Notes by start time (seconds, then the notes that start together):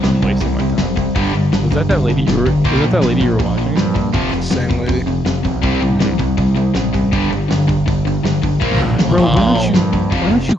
0.03 C2 C3 G3, snare, open hi-hat
0.22 C2 C3 G3, kick, open hi-hat
0.40 C2 C3 G3, kick, open hi-hat
0.60 C3 G3, open hi-hat
0.77 F1 C3 G3, snare, open hi-hat
0.96 C3 G3, kick, open hi-hat
1.15 G1 G2 D3 G3, kick, open hi-hat
1.33 G1 G2 D3, open hi-hat
1.52 G1 G2 D3, snare, open hi-hat
1.71 G1 G2 D3, kick, open hi-hat
1.89 G1 G2 D3, kick, open hi-hat
2.09 G2 D3, open hi-hat
2.28 G1 G2 D3, snare, open hi-hat
2.46 G1 G2 D3, kick, open hi-hat
2.64 A#1 A#2 F3 A#3, kick, open hi-hat
2.83 A#1 A#2 F3, open hi-hat
3.01 A#1 A#2 F3, snare, open hi-hat
3.20 A#1 A#2 F3, kick, open hi-hat
3.39 A#1 A#2 F3, kick, open hi-hat
3.58 A#2 F3, open hi-hat
3.76 G2 A#2 F3, snare, open hi-hat
3.95 A#2 F3, kick, open hi-hat
4.14 F1 F2 C3 F3, kick, open hi-hat
4.32 F1 F2 C3, open hi-hat
4.51 F1 F2 C3, snare, open hi-hat
4.69 F1 F2 C3, kick, open hi-hat
4.88 F1 F2 C3, kick, open hi-hat
5.07 F2 C3, open hi-hat
5.25 F1 F2 C3, snare, open hi-hat
5.43 B1 F2 C3, kick, open hi-hat
5.62 C2 C3 G3 C4, kick, open hi-hat
5.81 C2 C3 G3, open hi-hat
5.99 C2 C3 G3, snare, open hi-hat
6.18 C2 C3 G3, kick, open hi-hat
6.37 C2 C3 G3, kick, open hi-hat
6.55 C3 G3, open hi-hat
6.74 A1 C3 G3, snare, open hi-hat
6.93 C3 G3, kick, open hi-hat
7.12 G1 G2 D3 G3, kick, open hi-hat
7.30 G1 G2 D3, open hi-hat
7.48 G1 G2 D3, snare, open hi-hat
7.67 G1 G2 D3, kick, open hi-hat
7.86 G1 G2 D3, kick, open hi-hat
8.05 G2 D3, open hi-hat
8.23 G1 G2 D3, snare, open hi-hat
8.42 G1 G2 D3, kick, open hi-hat
8.60 A#1 A#2 F3 A#3, kick, open hi-hat
8.80 A#1 A#2 F3, open hi-hat
8.99 A#1 A#2 F3, snare, open hi-hat
9.18 A#1 A#2 F3, kick, open hi-hat
9.36 A#1 A#2 F3, kick, open hi-hat
9.55 A#2 F3, open hi-hat
9.74 G2 A#2 F3, snare, open hi-hat
9.93 A#2 F3, kick, open hi-hat
10.10 F1 F2 C3 F3, kick, open hi-hat
10.29 F1 F2 C3, open hi-hat
10.48 F1 F2 C3, snare, open hi-hat